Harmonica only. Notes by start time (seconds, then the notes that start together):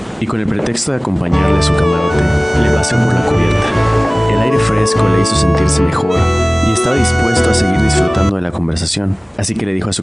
1.33 D5
1.86 C#5
2.10 F#5
2.92 F#5
3.31 D5
3.71 C#5
4.11 B4
4.50 C#5
4.90 C#5
6.10 E5
6.93 F#5
7.72 F#5
8.08 D5
8.14 E5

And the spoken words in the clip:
y con el pretexto de acompañarle a su camarote, le paseó por la cubierta. El aire fresco le hizo sentirse mejor y estaba dispuesto a seguir disfrutando de la conversación, así que le dijo a su